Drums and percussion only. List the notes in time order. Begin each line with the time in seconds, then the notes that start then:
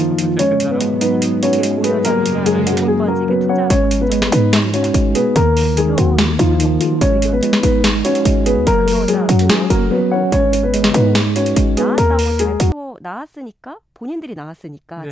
0.19 closed hi-hat
0.39 closed hi-hat
0.60 closed hi-hat
0.81 closed hi-hat
1.01 closed hi-hat
1.22 closed hi-hat
1.43 closed hi-hat
1.53 closed hi-hat
1.63 closed hi-hat
1.84 closed hi-hat
2.05 closed hi-hat
2.26 closed hi-hat
2.46 closed hi-hat
2.67 closed hi-hat
2.77 closed hi-hat
3.70 closed hi-hat
3.91 closed hi-hat
4.12 closed hi-hat
4.22 snare
4.32 closed hi-hat
4.53 snare, closed hi-hat
4.74 closed hi-hat
4.84 closed hi-hat
4.94 closed hi-hat
5.15 closed hi-hat
5.36 closed hi-hat
5.57 open hi-hat
5.77 closed hi-hat
5.98 closed hi-hat
6.18 snare, closed hi-hat
6.39 closed hi-hat
6.60 closed hi-hat
6.81 closed hi-hat
7.01 closed hi-hat
7.22 closed hi-hat
7.43 closed hi-hat
7.53 snare
7.63 closed hi-hat
7.84 snare, closed hi-hat
8.05 closed hi-hat
8.15 closed hi-hat
8.25 closed hi-hat
8.46 closed hi-hat
8.67 closed hi-hat
8.88 open hi-hat
9.08 closed hi-hat
9.29 closed hi-hat
9.39 closed hi-hat
9.49 snare, closed hi-hat
9.70 closed hi-hat
10.32 closed hi-hat
10.53 closed hi-hat
10.74 closed hi-hat
10.84 snare
10.94 closed hi-hat
11.15 snare, closed hi-hat
11.36 closed hi-hat
11.46 closed hi-hat
11.56 closed hi-hat
11.77 closed hi-hat
11.98 closed hi-hat
12.19 open hi-hat
12.39 closed hi-hat
12.60 closed hi-hat